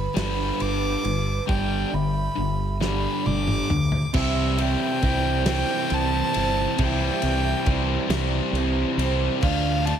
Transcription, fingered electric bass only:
0, 0, Header, 1, 2, 480
1, 0, Start_track
1, 0, Tempo, 882353
1, 812, Time_signature, 6, 3, 24, 8
1, 5438, End_track
2, 0, Start_track
2, 0, Title_t, "Fingered electric bass"
2, 0, Program_c, 0, 33
2, 87, Note_on_c, 0, 31, 82
2, 274, Note_off_c, 0, 31, 0
2, 332, Note_on_c, 0, 31, 88
2, 516, Note_off_c, 0, 31, 0
2, 571, Note_on_c, 0, 31, 89
2, 756, Note_off_c, 0, 31, 0
2, 810, Note_on_c, 0, 31, 93
2, 996, Note_off_c, 0, 31, 0
2, 1049, Note_on_c, 0, 31, 96
2, 1235, Note_off_c, 0, 31, 0
2, 1289, Note_on_c, 0, 31, 86
2, 1660, Note_off_c, 0, 31, 0
2, 1776, Note_on_c, 0, 31, 93
2, 1959, Note_off_c, 0, 31, 0
2, 2015, Note_on_c, 0, 38, 87
2, 2199, Note_off_c, 0, 38, 0
2, 2256, Note_on_c, 0, 36, 100
2, 2581, Note_off_c, 0, 36, 0
2, 2735, Note_on_c, 0, 36, 91
2, 3060, Note_off_c, 0, 36, 0
2, 3216, Note_on_c, 0, 36, 96
2, 3377, Note_off_c, 0, 36, 0
2, 3458, Note_on_c, 0, 31, 92
2, 3619, Note_off_c, 0, 31, 0
2, 3693, Note_on_c, 0, 36, 108
2, 3855, Note_off_c, 0, 36, 0
2, 3932, Note_on_c, 0, 36, 97
2, 4094, Note_off_c, 0, 36, 0
2, 4168, Note_on_c, 0, 36, 93
2, 4331, Note_off_c, 0, 36, 0
2, 4400, Note_on_c, 0, 36, 85
2, 4566, Note_off_c, 0, 36, 0
2, 4638, Note_on_c, 0, 36, 105
2, 4804, Note_off_c, 0, 36, 0
2, 4881, Note_on_c, 0, 36, 100
2, 5046, Note_off_c, 0, 36, 0
2, 5128, Note_on_c, 0, 38, 101
2, 5438, Note_off_c, 0, 38, 0
2, 5438, End_track
0, 0, End_of_file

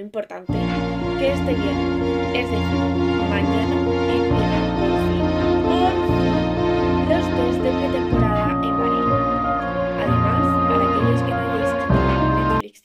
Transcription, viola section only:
0, 0, Header, 1, 2, 480
1, 0, Start_track
1, 0, Key_signature, -5, "minor"
1, 0, Tempo, 1001669
1, 236, Time_signature, 4, 2, 24, 8
1, 1194, Tempo, 921659
1, 2154, Tempo, 883652
1, 3114, Tempo, 983607
1, 3594, Tempo, 1054482
1, 4074, Tempo, 978793
1, 4554, Tempo, 941915
1, 5514, Tempo, 904977
1, 6364, End_track
2, 0, Start_track
2, 0, Title_t, "Viola section"
2, 0, Program_c, 0, 48
2, 239, Note_on_c, 0, 61, 29
2, 239, Note_on_c, 0, 65, 30
2, 475, Note_off_c, 0, 61, 0
2, 475, Note_off_c, 0, 65, 0
2, 481, Note_on_c, 0, 61, 27
2, 481, Note_on_c, 0, 65, 25
2, 716, Note_off_c, 0, 61, 0
2, 717, Note_off_c, 0, 65, 0
2, 722, Note_on_c, 0, 61, 34
2, 722, Note_on_c, 0, 65, 32
2, 954, Note_off_c, 0, 61, 0
2, 956, Note_off_c, 0, 65, 0
2, 960, Note_on_c, 0, 61, 27
2, 961, Note_on_c, 0, 65, 27
2, 1187, Note_off_c, 0, 65, 0
2, 1188, Note_off_c, 0, 61, 0
2, 1193, Note_on_c, 0, 65, 32
2, 1195, Note_on_c, 0, 61, 32
2, 1430, Note_off_c, 0, 65, 0
2, 1431, Note_off_c, 0, 61, 0
2, 1436, Note_on_c, 0, 65, 33
2, 1437, Note_on_c, 0, 61, 32
2, 1670, Note_off_c, 0, 61, 0
2, 1673, Note_off_c, 0, 65, 0
2, 1676, Note_on_c, 0, 61, 35
2, 1679, Note_on_c, 0, 65, 36
2, 1912, Note_off_c, 0, 65, 0
2, 1913, Note_off_c, 0, 61, 0
2, 1918, Note_on_c, 0, 65, 38
2, 1920, Note_on_c, 0, 61, 36
2, 2149, Note_off_c, 0, 65, 0
2, 2150, Note_off_c, 0, 61, 0
2, 2155, Note_on_c, 0, 65, 39
2, 2158, Note_on_c, 0, 60, 43
2, 2384, Note_off_c, 0, 65, 0
2, 2385, Note_off_c, 0, 60, 0
2, 2391, Note_on_c, 0, 60, 37
2, 2391, Note_on_c, 0, 65, 37
2, 2619, Note_off_c, 0, 65, 0
2, 2620, Note_off_c, 0, 60, 0
2, 2625, Note_on_c, 0, 65, 45
2, 2626, Note_on_c, 0, 60, 47
2, 2859, Note_off_c, 0, 60, 0
2, 2860, Note_off_c, 0, 65, 0
2, 2866, Note_on_c, 0, 60, 36
2, 2866, Note_on_c, 0, 65, 37
2, 3102, Note_off_c, 0, 65, 0
2, 3105, Note_off_c, 0, 60, 0
2, 3109, Note_on_c, 0, 65, 43
2, 3112, Note_on_c, 0, 60, 40
2, 3338, Note_off_c, 0, 60, 0
2, 3339, Note_off_c, 0, 65, 0
2, 3344, Note_on_c, 0, 60, 37
2, 3345, Note_on_c, 0, 65, 40
2, 3587, Note_off_c, 0, 60, 0
2, 3587, Note_off_c, 0, 65, 0
2, 3593, Note_on_c, 0, 60, 40
2, 3596, Note_on_c, 0, 65, 39
2, 3832, Note_off_c, 0, 60, 0
2, 3833, Note_off_c, 0, 65, 0
2, 3838, Note_on_c, 0, 60, 32
2, 3838, Note_on_c, 0, 65, 33
2, 4070, Note_off_c, 0, 60, 0
2, 4070, Note_off_c, 0, 65, 0
2, 4315, Note_on_c, 0, 53, 29
2, 4315, Note_on_c, 0, 58, 33
2, 4790, Note_off_c, 0, 53, 0
2, 4790, Note_off_c, 0, 58, 0
2, 4796, Note_on_c, 0, 53, 35
2, 4797, Note_on_c, 0, 58, 31
2, 5269, Note_off_c, 0, 53, 0
2, 5269, Note_off_c, 0, 58, 0
2, 5280, Note_on_c, 0, 58, 34
2, 5281, Note_on_c, 0, 53, 36
2, 5740, Note_off_c, 0, 58, 0
2, 5741, Note_off_c, 0, 53, 0
2, 5746, Note_on_c, 0, 58, 37
2, 5747, Note_on_c, 0, 53, 37
2, 5983, Note_off_c, 0, 53, 0
2, 5987, Note_off_c, 0, 58, 0
2, 5989, Note_on_c, 0, 53, 39
2, 5992, Note_on_c, 0, 57, 36
2, 6221, Note_off_c, 0, 53, 0
2, 6225, Note_off_c, 0, 57, 0
2, 6227, Note_on_c, 0, 53, 37
2, 6231, Note_on_c, 0, 57, 40
2, 6364, Note_off_c, 0, 53, 0
2, 6364, Note_off_c, 0, 57, 0
2, 6364, End_track
0, 0, End_of_file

